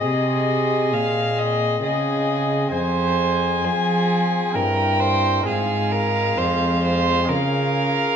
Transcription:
<<
  \new Staff \with { instrumentName = "Violin" } { \time 3/4 \key aes \major \tempo 4 = 66 ees''4 f''8 ees''8 ees''4 | \key f \minor aes''2 g''4 | f''2 f''4 | }
  \new Staff \with { instrumentName = "Violin" } { \time 3/4 \key aes \major aes'2 aes'4 | \key f \minor c''4 aes'4 bes'8 c''8 | aes'8 bes'8 c''8 c''8 bes'4 | }
  \new Staff \with { instrumentName = "Pipe organ" } { \time 3/4 \key aes \major <c' aes' ees''>2. | \key f \minor <c' aes' c''>2 <c' e' bes'>4 | <aes c' f' aes'>2 <des' f' aes'>4 | }
  \new Staff \with { instrumentName = "Pipe organ" } { \clef bass \time 3/4 \key aes \major c4 bes,4 des4 | \key f \minor f,4 f4 g,4 | aes,4 f,4 des4 | }
  \new Staff \with { instrumentName = "Cello" } { \clef bass \time 3/4 \key aes \major c4 bes,4 des4 | \key f \minor f,4 f4 g,4 | aes,4 f,4 des4 | }
>>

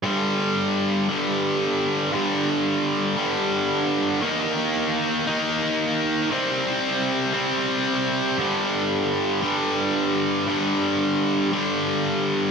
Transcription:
\new Staff \with { instrumentName = "Distorted electric guitar" } { \clef bass \time 6/8 \key g \minor \tempo 4. = 58 <g, d g>4. <g, d g>4. | <g, d g>4. <g, d g>4. | <ees bes ees'>4. <ees bes ees'>4. | <c g c'>4. <c g c'>4. |
<g, d g>4. <g, d g>4. | <g, d g>4. <g, d g>4. | }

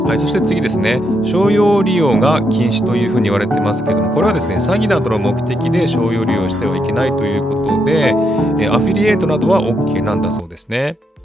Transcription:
\new Staff \with { instrumentName = "Felt piano" } { \clef bass \time 6/8 \key d \major \tempo 4. = 58 d,8 a,8 fis8 a,8 d8 a8 | a,,8 a,8 fis8 a,8 <d fis''>8 <a d''>8 | e,8 b,8 g8 b,8 e8 b8 | fis,8 cis8 cis'8 cis8 <a a''>8 <e' e''>8 |
d,8 a,8 fis8 a,8 d8 a8 | }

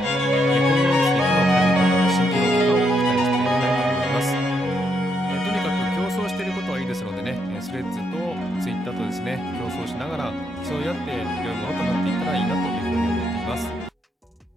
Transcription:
<<
  \new Staff \with { instrumentName = "Violin" } { \time 4/4 \key fis \major \tempo 4 = 105 eis''16 cis''16 dis''16 fis''16 gis''16 b''16 ais''16 fis''16 gis''8 fis''16 gis''16 fis''4 | eis''8 dis''16 fis''16 gis''16 b''16 ais''16 fis''16 gis''16 eis''16 fis''16 dis''16 eis''16 fis''16 eis''16 gis''16 | fis''2.~ fis''8 r8 | dis''8 cis''16 eis''16 fis''16 ais''16 gis''16 eis''16 fis''16 dis''16 eis''16 gis''16 fis''4 |
gis''16 fis''16 eis''16 dis''16 cis''4~ cis''16 dis''16 eis''16 gis''16 fis''16 gis''16 fis''16 eis''16 | dis''8 cis''16 eis''16 fis''16 gis''16 ais''16 fis''16 gis''16 ais''16 gis''16 eis''16 fis''16 eis''16 dis''16 eis''16 | }
  \new Staff \with { instrumentName = "Violin" } { \time 4/4 \key fis \major b'4 b'4 ais'4 ais'4 | gis'4 gis'4 gis'4 b'4 | ais'4 dis''8 cis''8 ais'8 dis''8 cis''8 b'8 | dis'8 cis'16 eis'16 fis'16 ais'16 gis'16 eis'16 fis'16 dis'16 eis'16 gis'16 fis'4 |
gis'16 fis'16 eis'16 dis'16 cis'4~ cis'16 dis'16 eis'16 gis'16 fis'16 gis'16 fis'16 eis'16 | dis'8 cis'16 eis'16 fis'16 gis'16 ais'16 fis'16 gis'16 ais'16 gis'16 eis'16 fis'16 eis'16 dis'16 eis'16 | }
  \new Staff \with { instrumentName = "Viola" } { \time 4/4 \key fis \major cis''2 dis''4 cis''8 ais'8 | gis'4 b'4 dis''4 cis''4 | ais'2.~ ais'8 r8 | cis'16 ais16 cis'16 ais16 cis'16 ais16 cis'16 ais16 cis'16 ais16 cis'16 ais16 cis'16 ais16 cis'16 ais16 |
cis'16 b16 cis'16 b16 cis'16 b16 cis'16 b16 cis'16 b16 cis'16 b16 cis'16 b16 cis'16 b16 | cis'16 ais16 cis'16 ais16 cis'16 ais16 cis'16 ais16 fis16 ais16 fis16 ais16 fis16 ais16 fis16 ais16 | }
  \new Staff \with { instrumentName = "Cello" } { \clef bass \time 4/4 \key fis \major cis2 fis,2 | b,2 bis,4 cis4 | fis,2.~ fis,8 r8 | fis,4 fis,4 fis,4 fis,4 |
eis,4 eis,4 eis,4 eis,4 | fis,4 fis,4 dis,4 dis,4 | }
>>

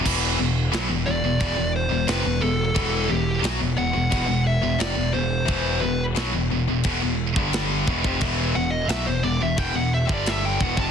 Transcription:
<<
  \new Staff \with { instrumentName = "Lead electric guitar" } { \time 4/4 \key e \minor \tempo 4 = 88 r4. d''4 c''8 b'8 a'8~ | a'8 g'8 r8 fis''4 e''8 d''8 c''8~ | c''8 b'8 r2. | r8 fis''16 dis''16 e''16 c''16 d''16 e''16 g''16 fis''16 e''16 d''16 e''16 g''16 fis''16 a''16 | }
  \new Staff \with { instrumentName = "Distorted electric guitar" } { \clef bass \time 4/4 \key e \minor <e, b, e>8 <e, b,>8 <b, fis>16 <e, b,>16 <e, b,>16 <e, b,>16 <e, b,>16 <e, b,>8 <e, b,>16 <f, c>16 <e, b,>16 <e, b,>8 | <e, b, e>8 <e, b,>8 <b, fis>16 <e, b,>16 <e, b,>16 <e, b,>16 <e, b,>16 <e, b,>8 <e, b,>16 <f, c>16 <e, b,>16 <e, b,>8 | <e, b, e>8 <e, b,>8 <b, fis>16 <e, b,>16 <e, b,>16 <e, b,>16 <e, b,>16 <e, b,>8 <g, d g>8. <e, b,>16 <f, c>16 | <e, b, e>8 <e, b,>8 <b, fis>16 <e, b,>16 <e, b,>16 <e, b,>16 <e, b,>16 <e, b,>8 <g, d g>8. <e, b,>16 <f, c>16 | }
  \new Staff \with { instrumentName = "Distorted electric guitar" } { \clef bass \time 4/4 \key e \minor <e, b, e>8 <e, b,>8 <b, fis>16 <e, b,>16 <e, b,>16 <e, b,>16 <e, b,>16 <e, b,>8 <e, b,>16 <f, c>16 <e, b,>16 <e, b,>8 | <e, b, e>8 <e, b,>8 <b, fis>16 <e, b,>16 <e, b,>16 <e, b,>16 <e, b,>16 <e, b,>8 <e, b,>16 <f, c>16 <e, b,>16 <e, b,>8 | <e, b, e>8 <e, b,>8 <b, fis>16 <e, b,>16 <e, b,>16 <e, b,>16 <e, b,>16 <e, b,>8 <g, d g>8. <e, b,>16 <f, c>16 | <e, b, e>8 <e, b,>8 <b, fis>16 <e, b,>16 <e, b,>16 <e, b,>16 <e, b,>16 <e, b,>8 <g, d g>8. <e, b,>16 <f, c>16 | }
  \new Staff \with { instrumentName = "Picked electric bass" } { \clef bass \time 4/4 \key e \minor e,,8 e,,8 b,,16 e,,16 e,,16 e,,16 r16 e,,8 e,,16 f,,16 e,,16 e,,8 | e,,8 e,,8 b,,16 e,,16 e,,16 e,,16 e,,16 e,,8 e,,16 f,,16 e,,16 e,,8 | e,,8 e,,8 r16 e,,16 e,,16 e,,16 e,,16 e,,8 g,,8. e,,16 f,,16 | e,,8 e,,8 b,,16 e,,16 e,,16 e,,16 e,,16 e,,8 g,,8. e,,16 f,,16 | }
  \new DrumStaff \with { instrumentName = "Drums" } \drummode { \time 4/4 <cymc bd>4 <cymc sn>4 <cymc bd>4 <cymc sn>4 | <cymc bd>4 <cymc sn>4 <cymc bd>4 <cymc sn>4 | <cymc bd>4 <cymc sn>4 <cymc bd>8. bd16 <cymc sn>8 bd16 bd16 | <cymc bd>4 <cymc sn>4 <cymc bd>8. bd16 <cymc sn>8 bd16 bd16 | }
>>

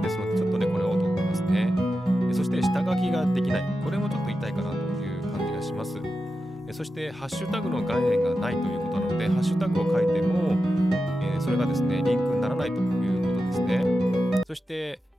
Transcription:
\new Staff \with { instrumentName = "Nylon-string guitar" } { \time 3/4 \key b \mixolydian \tempo 4 = 101 << { a'4 b'4 cis''4 | dis''4. gis''8 fis''4 | dis''4 cis''4 e'4 | gis'4 fis'4. r8 |
cis''4 b'4 gis'4 | fis'4 b'4. r8 | dis''4 cis''4 b'4 | dis'4 e'16 fis'16 gis'16 b'16 a'16 b'16 cis''16 dis''16 | } \\ { a,16 e'16 fis16 fis'16 e16 e'16 fis16 fis'16 e16 e'16 fis16 fis'16 | b,16 b16 fis16 fis'16 fis16 b16 fis16 fis'16 fis16 b16 fis16 fis'16 | cis16 gis16 e16 gis16 e16 gis16 e16 gis16 e16 gis16 e16 gis16 | <b, dis b>2. |
e16 gis16 b16 gis16 b16 cis'16 b16 gis16 b16 gis16 b16 gis16 | e16 fis16 dis'16 fis16 dis'16 e'16 dis'16 fis16 dis'16 fis16 dis'16 fis16 | cis16 e'16 e16 e'16 b16 cis'16 b16 e'16 b16 e'16 b16 e16 | b,16 fis16 b16 fis16 b16 cis'16 b16 fis16 b16 fis16 b16 fis16 | } >> }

